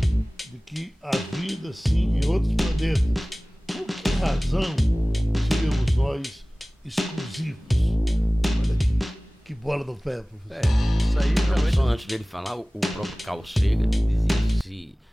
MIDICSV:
0, 0, Header, 1, 3, 480
1, 0, Start_track
1, 0, Tempo, 731707
1, 1217, Time_signature, 4, 2, 24, 8
1, 9583, End_track
2, 0, Start_track
2, 0, Title_t, "Detuned saw bass"
2, 0, Program_c, 0, 39
2, 20, Note_on_c, 0, 33, 72
2, 133, Note_off_c, 0, 33, 0
2, 1220, Note_on_c, 0, 33, 93
2, 1918, Note_off_c, 0, 33, 0
2, 1940, Note_on_c, 0, 33, 76
2, 2053, Note_off_c, 0, 33, 0
2, 2664, Note_on_c, 0, 28, 92
2, 2874, Note_off_c, 0, 28, 0
2, 2904, Note_on_c, 0, 28, 86
2, 3015, Note_off_c, 0, 28, 0
2, 3141, Note_on_c, 0, 33, 100
2, 3838, Note_off_c, 0, 33, 0
2, 3859, Note_on_c, 0, 33, 70
2, 3973, Note_off_c, 0, 33, 0
2, 5059, Note_on_c, 0, 33, 97
2, 5757, Note_off_c, 0, 33, 0
2, 5780, Note_on_c, 0, 33, 70
2, 5893, Note_off_c, 0, 33, 0
2, 6978, Note_on_c, 0, 33, 100
2, 7677, Note_off_c, 0, 33, 0
2, 7699, Note_on_c, 0, 33, 77
2, 7813, Note_off_c, 0, 33, 0
2, 8900, Note_on_c, 0, 33, 100
2, 9583, Note_off_c, 0, 33, 0
2, 9583, End_track
3, 0, Start_track
3, 0, Title_t, "Drums"
3, 17, Note_on_c, 9, 36, 88
3, 19, Note_on_c, 9, 42, 59
3, 83, Note_off_c, 9, 36, 0
3, 84, Note_off_c, 9, 42, 0
3, 258, Note_on_c, 9, 42, 84
3, 324, Note_off_c, 9, 42, 0
3, 498, Note_on_c, 9, 42, 62
3, 564, Note_off_c, 9, 42, 0
3, 739, Note_on_c, 9, 42, 88
3, 741, Note_on_c, 9, 38, 110
3, 804, Note_off_c, 9, 42, 0
3, 807, Note_off_c, 9, 38, 0
3, 871, Note_on_c, 9, 38, 36
3, 936, Note_off_c, 9, 38, 0
3, 977, Note_on_c, 9, 42, 63
3, 1042, Note_off_c, 9, 42, 0
3, 1217, Note_on_c, 9, 36, 97
3, 1217, Note_on_c, 9, 42, 83
3, 1283, Note_off_c, 9, 36, 0
3, 1283, Note_off_c, 9, 42, 0
3, 1458, Note_on_c, 9, 42, 69
3, 1524, Note_off_c, 9, 42, 0
3, 1697, Note_on_c, 9, 42, 85
3, 1700, Note_on_c, 9, 38, 103
3, 1763, Note_off_c, 9, 42, 0
3, 1766, Note_off_c, 9, 38, 0
3, 1828, Note_on_c, 9, 42, 43
3, 1894, Note_off_c, 9, 42, 0
3, 1938, Note_on_c, 9, 36, 86
3, 1938, Note_on_c, 9, 42, 68
3, 2003, Note_off_c, 9, 36, 0
3, 2003, Note_off_c, 9, 42, 0
3, 2072, Note_on_c, 9, 38, 41
3, 2137, Note_off_c, 9, 38, 0
3, 2178, Note_on_c, 9, 42, 83
3, 2243, Note_off_c, 9, 42, 0
3, 2419, Note_on_c, 9, 42, 65
3, 2421, Note_on_c, 9, 38, 39
3, 2484, Note_off_c, 9, 42, 0
3, 2487, Note_off_c, 9, 38, 0
3, 2552, Note_on_c, 9, 38, 39
3, 2618, Note_off_c, 9, 38, 0
3, 2658, Note_on_c, 9, 46, 80
3, 2660, Note_on_c, 9, 38, 109
3, 2723, Note_off_c, 9, 46, 0
3, 2726, Note_off_c, 9, 38, 0
3, 2794, Note_on_c, 9, 38, 52
3, 2860, Note_off_c, 9, 38, 0
3, 2897, Note_on_c, 9, 42, 60
3, 2963, Note_off_c, 9, 42, 0
3, 3031, Note_on_c, 9, 38, 41
3, 3097, Note_off_c, 9, 38, 0
3, 3137, Note_on_c, 9, 36, 96
3, 3137, Note_on_c, 9, 42, 82
3, 3202, Note_off_c, 9, 36, 0
3, 3203, Note_off_c, 9, 42, 0
3, 3376, Note_on_c, 9, 42, 68
3, 3442, Note_off_c, 9, 42, 0
3, 3509, Note_on_c, 9, 38, 38
3, 3574, Note_off_c, 9, 38, 0
3, 3613, Note_on_c, 9, 42, 84
3, 3616, Note_on_c, 9, 38, 116
3, 3679, Note_off_c, 9, 42, 0
3, 3682, Note_off_c, 9, 38, 0
3, 3749, Note_on_c, 9, 38, 53
3, 3814, Note_off_c, 9, 38, 0
3, 3855, Note_on_c, 9, 42, 69
3, 3856, Note_on_c, 9, 36, 96
3, 3920, Note_off_c, 9, 42, 0
3, 3921, Note_off_c, 9, 36, 0
3, 4096, Note_on_c, 9, 42, 81
3, 4162, Note_off_c, 9, 42, 0
3, 4335, Note_on_c, 9, 42, 65
3, 4401, Note_off_c, 9, 42, 0
3, 4575, Note_on_c, 9, 42, 92
3, 4578, Note_on_c, 9, 38, 115
3, 4641, Note_off_c, 9, 42, 0
3, 4643, Note_off_c, 9, 38, 0
3, 4709, Note_on_c, 9, 38, 36
3, 4775, Note_off_c, 9, 38, 0
3, 4817, Note_on_c, 9, 42, 67
3, 4882, Note_off_c, 9, 42, 0
3, 5054, Note_on_c, 9, 42, 83
3, 5056, Note_on_c, 9, 36, 103
3, 5119, Note_off_c, 9, 42, 0
3, 5121, Note_off_c, 9, 36, 0
3, 5295, Note_on_c, 9, 42, 67
3, 5361, Note_off_c, 9, 42, 0
3, 5536, Note_on_c, 9, 42, 85
3, 5539, Note_on_c, 9, 38, 105
3, 5602, Note_off_c, 9, 42, 0
3, 5605, Note_off_c, 9, 38, 0
3, 5668, Note_on_c, 9, 42, 44
3, 5734, Note_off_c, 9, 42, 0
3, 5776, Note_on_c, 9, 36, 87
3, 5776, Note_on_c, 9, 42, 62
3, 5841, Note_off_c, 9, 36, 0
3, 5842, Note_off_c, 9, 42, 0
3, 5909, Note_on_c, 9, 38, 42
3, 5975, Note_off_c, 9, 38, 0
3, 6975, Note_on_c, 9, 42, 91
3, 6975, Note_on_c, 9, 49, 92
3, 6976, Note_on_c, 9, 36, 110
3, 7041, Note_off_c, 9, 36, 0
3, 7041, Note_off_c, 9, 42, 0
3, 7041, Note_off_c, 9, 49, 0
3, 7215, Note_on_c, 9, 42, 67
3, 7280, Note_off_c, 9, 42, 0
3, 7348, Note_on_c, 9, 38, 40
3, 7414, Note_off_c, 9, 38, 0
3, 7455, Note_on_c, 9, 42, 91
3, 7458, Note_on_c, 9, 38, 113
3, 7521, Note_off_c, 9, 42, 0
3, 7523, Note_off_c, 9, 38, 0
3, 7589, Note_on_c, 9, 38, 52
3, 7655, Note_off_c, 9, 38, 0
3, 7694, Note_on_c, 9, 42, 66
3, 7696, Note_on_c, 9, 36, 95
3, 7760, Note_off_c, 9, 42, 0
3, 7761, Note_off_c, 9, 36, 0
3, 7934, Note_on_c, 9, 42, 84
3, 7999, Note_off_c, 9, 42, 0
3, 8174, Note_on_c, 9, 42, 64
3, 8239, Note_off_c, 9, 42, 0
3, 8413, Note_on_c, 9, 42, 92
3, 8416, Note_on_c, 9, 38, 112
3, 8479, Note_off_c, 9, 42, 0
3, 8482, Note_off_c, 9, 38, 0
3, 8549, Note_on_c, 9, 38, 38
3, 8614, Note_off_c, 9, 38, 0
3, 8656, Note_on_c, 9, 42, 64
3, 8721, Note_off_c, 9, 42, 0
3, 8897, Note_on_c, 9, 36, 105
3, 8897, Note_on_c, 9, 42, 90
3, 8962, Note_off_c, 9, 36, 0
3, 8962, Note_off_c, 9, 42, 0
3, 9135, Note_on_c, 9, 42, 71
3, 9201, Note_off_c, 9, 42, 0
3, 9377, Note_on_c, 9, 42, 90
3, 9380, Note_on_c, 9, 38, 122
3, 9443, Note_off_c, 9, 42, 0
3, 9445, Note_off_c, 9, 38, 0
3, 9508, Note_on_c, 9, 42, 41
3, 9574, Note_off_c, 9, 42, 0
3, 9583, End_track
0, 0, End_of_file